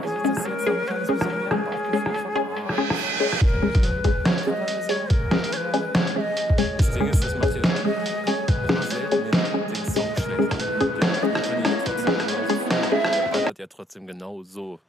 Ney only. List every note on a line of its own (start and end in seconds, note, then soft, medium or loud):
0.03 0.47 G#4 loud
0.45 0.89 A#4 loud
0.88 1.10 B4 loud
0.88 0.92 C#5 loud
1.09 1.53 A#4 loud
1.51 2.99 G#4 loud
3.41 3.85 A#4 medium
3.84 4.28 B4 loud
4.27 4.49 C#5 loud
4.47 4.91 D#5 loud
4.90 5.12 C#5 loud
5.11 5.55 A#4 loud
5.53 5.97 B4 loud
5.53 5.58 C#5 medium
5.95 6.18 C#5 loud
6.16 6.22 E5 loud
6.21 6.60 D#5 loud
6.59 6.81 C#5 medium
6.80 7.23 A#4 medium
7.22 7.66 B4 loud
7.64 7.85 C#5 medium
7.64 7.69 D#5 medium
7.86 8.29 D#5 loud
8.28 8.50 C#5 medium
8.49 8.93 B4 loud
8.91 9.33 C#5 medium
9.33 9.53 D#5 medium
9.96 10.19 D#5 medium
10.17 10.61 A#4 medium
10.60 11.03 B4 medium
11.02 11.24 C#5 loud
11.23 11.67 D#5 loud
11.65 11.88 C#5 medium
11.87 12.30 B4 loud
12.29 12.70 C#5 loud
12.71 12.93 D#5 loud
12.92 13.36 E5 loud
13.34 13.50 D#5 loud